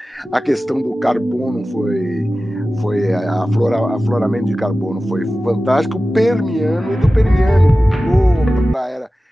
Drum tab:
HH |----------------|----------------|----------------|----------------|
CP |----------------|----------------|----------------|----------------|
SD |----------------|----------------|----------------|----------------|
BD |----------------|----------------|----------------|----------------|

HH |x---x-x-x---x-x-|
CP |--------x-------|
SD |-------------r--|
BD |o-----o---o-----|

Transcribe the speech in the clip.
a questão do carbono foi foi a flora, afloramento de carbono foi fantástico. Permiano e do permiano para era